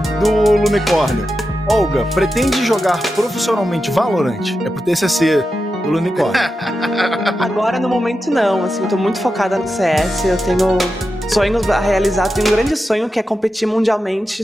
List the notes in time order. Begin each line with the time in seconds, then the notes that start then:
0.00 D#3 G#3
0.04 G#1 B3 G#4 A#4 D#5 F5 G#5 A#5 D#6, closed hi-hat
0.10 D#4
0.25 A#4 A#5, closed hi-hat
0.46 closed hi-hat
0.56 G#4 G#5
0.66 closed hi-hat
0.77 F#4 F#5
0.87 G#4 G#5, snare, clap, closed hi-hat
1.08 G#1 F#4 F#5, closed hi-hat
1.29 G#4 G#5, closed hi-hat
1.39 cross-stick, closed hi-hat
1.49 G#1
1.70 G#1 A#4 D#5 A#5, closed hi-hat
1.91 A#4 A#5
2.12 closed hi-hat
2.22 F#1 G#4 G#5
2.32 closed hi-hat, open hi-hat
2.37 closed hi-hat
2.42 G#1 F#4 F#5, closed hi-hat
2.47 closed hi-hat
2.52 G#4 F5 G#5, cross-stick, snare, clap, closed hi-hat
2.73 F#4 F#5, closed hi-hat
2.79 closed hi-hat
2.84 closed hi-hat
2.89 closed hi-hat
2.94 G#4 G#5, closed hi-hat
3.01 cross-stick, snare, closed hi-hat
3.05 clap, closed hi-hat
3.15 open hi-hat
3.30 F#3 A#3
3.35 A#3 D#4 A#4 D#5 F5 A#5
3.41 F4
3.57 A#3 A#4
3.87 G#3 G#4
4.07 F#3 F#4
4.18 G#3 G#4
4.39 F#3 F#4
4.60 A#3 A#4
5.01 A#3 A#4 D#5
5.21 A#3 A#4
5.52 G#3 G#4
5.73 F#3 F#4
5.84 G#3 G#4
6.04 F#3 F#4
6.25 A#3 A#4
6.46 F5
6.61 F#3 A#3
6.67 A#3 D#4 A#4 F5
6.72 G#4
6.87 A#3 A#4
7.18 G#3 G#4
7.39 F#3 F#4
7.49 G#3 G#4
7.70 F#3 F#4
7.91 A#3 A#4
8.32 A#3 A#4 D#5
8.53 A#3 A#4
8.84 G#3 G#4
9.04 F#3 F#4
9.15 G#3 G#4 F5
9.35 F#3 F#4
9.57 A#3 A#4
9.92 F#3 A#3
9.97 D#1 D#4 A#4 F5 A#5, closed hi-hat, crash
10.03 F4
10.18 A#4 A#5, closed hi-hat
10.39 closed hi-hat
10.50 G#4 G#5
10.59 closed hi-hat
10.69 F#4 F#5
10.80 G#4 G#5, snare, clap, closed hi-hat
11.01 D#1 F#4 F#5, closed hi-hat
11.22 A#4 A#5, closed hi-hat
11.32 cross-stick, closed hi-hat
11.42 D#1
11.63 D#1 A#4 D#5 A#5, closed hi-hat
11.83 A#4 A#5
12.05 closed hi-hat
12.14 G#4 G#5
12.25 closed hi-hat
12.30 closed hi-hat
12.35 D#1 F#4 F#5, closed hi-hat
12.41 closed hi-hat
12.46 G#4 G#5, snare, clap, closed hi-hat
12.66 D#1 F#4 F#5, closed hi-hat